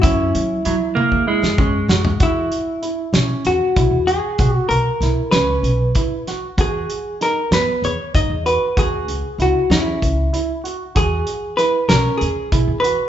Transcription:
0.02 upright bass F#2, grand piano C#4, hollow-body jazz guitar E4, kick, closed hi-hat
0.35 upright bass F#3, closed hi-hat
0.65 upright bass F#3, clean electric guitar F#3, grand piano E4, closed hi-hat
0.95 clean electric guitar A#3, high tom
1.12 upright bass E2, kick
1.27 clean electric guitar G#3, grand piano E4
1.42 upright bass F#2, snare
1.58 grand piano C#4, kick
1.88 upright bass F#2, grand piano F#4, snare
2.05 floor tom
2.20 upright bass E2, hollow-body jazz guitar E4, grand piano F#4, kick, closed hi-hat
2.52 closed hi-hat
2.82 grand piano E4, closed hi-hat
3.13 upright bass B1, grand piano C#4, snare, closed hi-hat
3.45 upright bass E2, hollow-body jazz guitar F#4, closed hi-hat
3.76 upright bass B1, grand piano E4, kick, closed hi-hat
3.91 upright bass E2
4.07 grand piano F#4, hollow-body jazz guitar G#4, closed hi-hat
4.38 upright bass B1, grand piano F#4, kick, closed hi-hat
4.57 hollow-body jazz guitar F#4
4.69 upright bass B1, hollow-body jazz guitar A#4, closed hi-hat
5.01 upright bass B1, grand piano E4, snare, closed hi-hat
5.31 upright bass C#2, grand piano C#4, hollow-body jazz guitar B4, snare, closed hi-hat
5.63 upright bass B1, closed hi-hat
5.95 grand piano E4, kick, closed hi-hat
6.27 grand piano F#4, snare, closed hi-hat
6.58 upright bass E2, grand piano F#4, hollow-body jazz guitar G#4, kick, closed hi-hat
6.90 closed hi-hat
7.21 grand piano D#4, hollow-body jazz guitar A#4, snare, closed hi-hat
7.51 upright bass F#2, grand piano B3, hollow-body jazz guitar B4, snare, closed hi-hat
7.82 upright bass E2, hollow-body jazz guitar C#5, closed hi-hat
8.14 upright bass F#2, grand piano D#4, hollow-body jazz guitar D#5, kick, closed hi-hat
8.30 upright bass E2
8.46 grand piano F#4, hollow-body jazz guitar B4, closed hi-hat
8.77 upright bass E2, grand piano F#4, hollow-body jazz guitar G#4, kick, closed hi-hat
9.07 upright bass C#2, closed hi-hat
9.38 upright bass C#2, grand piano E4, hollow-body jazz guitar F#4, closed hi-hat
9.70 upright bass E2, grand piano C#4, hollow-body jazz guitar E4, snare, closed hi-hat
10.02 upright bass C#2, kick, closed hi-hat
10.33 grand piano E4, closed hi-hat
10.64 grand piano F#4, closed hi-hat
10.95 upright bass E2, grand piano F#4, hollow-body jazz guitar G#4, kick, closed hi-hat
11.27 closed hi-hat
11.57 grand piano E4, hollow-body jazz guitar B4, snare, closed hi-hat
11.89 upright bass B1, grand piano C#4, hollow-body jazz guitar A#4, snare, closed hi-hat
12.18 upright bass E2, hollow-body jazz guitar G#4, closed hi-hat
12.52 upright bass B1, grand piano E4, kick, closed hi-hat
12.67 upright bass E2
12.80 hollow-body jazz guitar B4
12.84 grand piano F#4, closed hi-hat

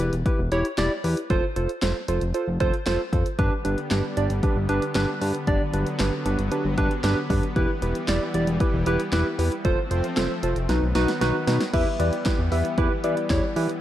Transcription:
0.00 analog synth bass E1, synth keys E4 G4 B4, closed hi-hat
0.13 analog synth bass E1, closed hi-hat
0.26 synth keys E4 G4 B4, kick, closed hi-hat
0.39 analog synth bass E1
0.52 analog synth bass E1, synth keys E4 G4 C#5, closed hi-hat
0.65 closed hi-hat
0.78 analog synth bass E1, synth keys E4 G4 D5, snare, clap, closed hi-hat
1.04 analog synth bass E2, synth keys E4 G4 B4, open hi-hat
1.17 closed hi-hat
1.30 analog synth bass F1, synth keys F4 A4 C5, kick, closed hi-hat
1.56 analog synth bass F1, synth keys F4 A4 C5, closed hi-hat
1.69 closed hi-hat
1.82 analog synth bass F1, synth keys F4 A4 C5, snare, clap, closed hi-hat
2.08 analog synth bass F1, synth keys F4 A4 C5, closed hi-hat
2.21 analog synth bass F1, closed hi-hat
2.34 synth keys F4 A4 C5, closed hi-hat
2.48 analog synth bass F1
2.60 analog synth bass F1, synth keys F4 A4 C5, kick, closed hi-hat
2.74 closed hi-hat
2.86 analog synth bass F1, synth keys F4 A4 C5, snare, clap, closed hi-hat
3.12 analog synth bass F2, synth keys F4 A4 C5, kick, closed hi-hat
3.26 closed hi-hat
3.39 analog synth bass G1, analog synth pad D3 G3 B3, synth keys D4 G4 B4, kick, closed hi-hat
3.65 analog synth bass G1, synth keys D4 G4 B4, closed hi-hat
3.78 closed hi-hat
3.91 analog synth bass G1, synth keys D4 G4 B4, snare, clap, closed hi-hat
4.17 analog synth bass G1, synth keys D4 G4 D5, closed hi-hat
4.30 analog synth bass G1, closed hi-hat
4.43 synth keys D4 G4 B4, kick, closed hi-hat
4.56 analog synth bass G1
4.69 analog synth bass G1, synth keys D4 G4 B4, closed hi-hat
4.82 closed hi-hat
4.95 analog synth bass G1, synth keys D4 G4 B4, snare, clap, closed hi-hat
5.21 analog synth bass G2, synth keys D4 G4 B4, open hi-hat
5.35 closed hi-hat
5.47 analog synth bass G1, analog synth pad F#3, synth keys D4 G4 D5, kick, closed hi-hat
5.74 analog synth bass G1, synth keys D4 G4 B4, closed hi-hat
5.87 closed hi-hat
5.99 analog synth bass G1, synth keys D4 G4 B4, snare, clap, closed hi-hat
6.26 analog synth bass G1, synth keys D4 G4 B4, closed hi-hat
6.39 analog synth bass G1, closed hi-hat
6.52 synth keys D4 G4 B4, closed hi-hat
6.65 analog synth bass G1
6.78 analog synth bass G1, synth keys D4 G4 B4, kick, closed hi-hat
6.91 closed hi-hat
7.04 analog synth bass G1, synth keys D4 G4 B4, snare, clap, closed hi-hat
7.30 analog synth bass G2, synth keys D4 G4 B4, kick, open hi-hat
7.43 closed hi-hat
7.56 analog synth bass E1, analog synth pad E3 G3, synth keys E4 G4 B4, kick, closed hi-hat
7.82 analog synth bass E1, synth keys E4 G4 B4, closed hi-hat
7.95 closed hi-hat
8.08 analog synth bass E1, synth keys E4 G4 D5, snare, clap, closed hi-hat
8.34 analog synth bass E1, synth keys E4 G4 D5, closed hi-hat
8.47 analog synth bass E1, closed hi-hat
8.60 synth keys E4 G4 B4, kick, closed hi-hat
8.73 analog synth bass E1
8.86 analog synth bass E1, synth keys E4 G4 B4, closed hi-hat
9.00 closed hi-hat
9.12 analog synth bass E1, synth keys E4 G4 B4, snare, clap, closed hi-hat
9.39 analog synth bass E2, synth keys E4 G4 B4, open hi-hat
9.52 closed hi-hat
9.65 analog synth bass F1, analog synth pad F3 A3 C4, synth keys F4 A4 C5, kick, closed hi-hat
9.91 analog synth bass F1, synth keys F4 A4 C5, closed hi-hat
10.04 closed hi-hat
10.17 analog synth bass F1, synth keys F4 A4 C5, snare, clap, closed hi-hat
10.43 analog synth bass F1, synth keys F4 A4 C5, closed hi-hat
10.56 analog synth bass F1, closed hi-hat
10.69 analog synth bass B1, analog synth pad D#3 F#3 B3, synth keys D#4 F#4 B4, snare, closed hi-hat
10.82 analog synth bass B1
10.95 analog synth bass B1, synth keys D#4 F#4 B4, snare, closed hi-hat
11.08 snare, closed hi-hat
11.21 analog synth bass B1, synth keys D#4 F#4 B4, snare, closed hi-hat
11.47 analog synth bass B2, synth keys D#4 F#4 B4, snare, closed hi-hat
11.60 snare, closed hi-hat
11.73 analog synth bass E2, analog synth pad E3 G3 B3, synth keys E4 G4 B4, synth pluck E5, kick, closed hi-hat, crash
11.99 analog synth bass E2, synth keys E4 G4 B4, synth pluck D5, closed hi-hat
12.13 closed hi-hat
12.26 synth keys E4 G4 B4, kick, snare, clap, closed hi-hat
12.39 analog synth bass E2
12.52 analog synth bass E2, synth keys E4 G4 B4, synth pluck E5, open hi-hat
12.65 closed hi-hat
12.78 analog synth bass E2, synth keys E4 G4 B4, kick, closed hi-hat
13.04 analog synth bass E3, synth keys E4 G4 B4, synth pluck D5, closed hi-hat
13.17 closed hi-hat
13.30 analog synth bass E2, synth keys E4 G4 C#5, kick, snare, clap, closed hi-hat
13.56 analog synth bass E3, synth keys E4 G4 B4, open hi-hat
13.69 closed hi-hat

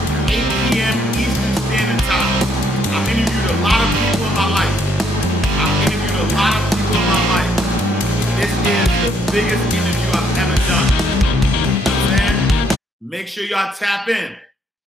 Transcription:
0.07 picked electric bass D2, ride
0.28 picked electric bass C2, overdriven electric guitar C3 G3 C4, kick, ride
0.49 picked electric bass C2, overdriven electric guitar C3 G3 C4, ride
0.72 picked electric bass C2, snare, ride
0.82 snare
0.92 picked electric bass A#2, ride
1.13 picked electric bass C2, ride
1.35 picked electric bass C2, ride
1.57 picked electric bass C2, snare, ride
1.78 picked electric bass A#2, ride
1.99 picked electric bass C2, overdriven electric guitar C3 G3 C4, kick, ride
2.20 picked electric bass C2, overdriven electric guitar C3 G3 C4, ride
2.41 picked electric bass C2, snare, ride
2.53 snare
2.62 picked electric bass C2, ride
2.84 picked electric bass G2, ride
3.06 picked electric bass C2, ride
3.27 picked electric bass C2, snare, ride
3.49 picked electric bass F2, ride
3.70 picked electric bass G1, overdriven electric guitar G2 D3 G3, kick, crash
3.92 picked electric bass G1, overdriven electric guitar G2 D3 G3, ride
4.14 picked electric bass G1, snare, ride
4.25 snare
4.36 picked electric bass F2, ride
4.57 picked electric bass G1, ride
4.78 picked electric bass G1, ride
5.00 picked electric bass G1, snare, ride
5.23 picked electric bass F2, ride
5.44 picked electric bass G1, overdriven electric guitar G2 D3 G3, kick, ride
5.66 picked electric bass G1, overdriven electric guitar G2 D3 G3, ride
5.87 picked electric bass G1, snare, ride
6.08 picked electric bass G1, ride
6.30 picked electric bass D2, ride
6.51 picked electric bass G1, ride
6.72 picked electric bass G1, snare, ride
6.93 picked electric bass A#1, overdriven electric guitar A#2 F3 A#3, ride
7.14 picked electric bass A#1, overdriven electric guitar A#2 F3 A#3, ride
7.37 picked electric bass A#1, ride
7.58 picked electric bass A#1, snare, ride
7.69 snare
7.79 picked electric bass G2, ride
8.01 picked electric bass A#1, ride
8.22 picked electric bass A#1, ride
8.43 picked electric bass A#1, snare, ride
8.65 picked electric bass G2, overdriven electric guitar A#2 F3 A#3, ride
8.86 picked electric bass A#1, overdriven electric guitar A#2 F3 A#3, kick, ride
9.07 picked electric bass A#1, ride
9.28 picked electric bass A#1, snare, ride
9.40 snare
9.49 picked electric bass A#1, ride
9.71 picked electric bass F2, ride
9.92 picked electric bass A#1, ride
10.13 picked electric bass A#1, snare, ride
10.35 picked electric bass D2, ride
10.56 picked electric bass C2, overdriven electric guitar C3 G3, kick, crash
10.69 picked electric bass C2, overdriven electric guitar C3 G3
10.78 picked electric bass C2, overdriven electric guitar C3 G3, crash
10.89 picked electric bass D#2, overdriven electric guitar D#3 A#3 D#4, kick
10.99 snare, crash
11.11 picked electric bass C2, overdriven electric guitar C3 G3, snare
11.21 picked electric bass C2, overdriven electric guitar C3 G3, kick, crash
11.32 picked electric bass C2, overdriven electric guitar C3 G3
11.42 picked electric bass C2, overdriven electric guitar C3 G3, kick, crash
11.53 picked electric bass D#2, overdriven electric guitar D#3 A#3
11.64 picked electric bass C2, overdriven electric guitar C3 G3, crash
11.75 muted picked electric bass stroke, muted overdriven electric guitar stroke
11.86 picked electric bass C2, overdriven electric guitar C3 G3 C4, snare, crash
12.07 picked electric bass C2, overdriven electric guitar C3 G3, crash
12.18 picked electric bass A#1, overdriven electric guitar A#2 F3, kick
12.28 picked electric bass C2, overdriven electric guitar C3 G3, kick, crash
12.40 picked electric bass C2, overdriven electric guitar C3 G3
12.49 picked electric bass D#2, overdriven electric guitar D#3 A#3, kick, crash
12.61 muted overdriven electric guitar stroke, muted picked electric bass stroke
12.70 picked electric bass C2, overdriven electric guitar C3 G3, snare, crash

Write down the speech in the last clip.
8 p.m. Eastern Standard Time. I've interviewed a lot of people in my life. I've interviewed a lot of people in my life. but this is the biggest interview I've ever done. You know what I'm saying? Make sure y'all tap in.